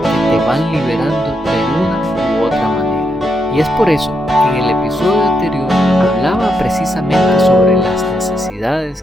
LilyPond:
\new Staff \with { instrumentName = "Twelve-string acoustic guitar" } { \time 4/4 \key a \major \tempo 4 = 85 <a, e a cis' e'>8 <a cis' e'>8 <e a cis' e'>8 <a cis' e'>8 <a, e a cis' e'>4 <e a cis' e'>8 <d a d' fis'>8~ | <d a d' fis'>8 <a d' fis'>8 <d a d' fis'>4 <d a d' fis'>4 <d a d' fis'>4 | <fis, cis fis a cis' fis'>8 <fis a cis' fis'>8 <fis a cis' fis'>4 <fis, cis fis a cis' fis'>4 <fis a cis' fis'>4 | }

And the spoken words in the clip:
que te van liberando de una u otra manera. Y es por eso que en el episodio anterior hablaba precisamente sobre las necesidades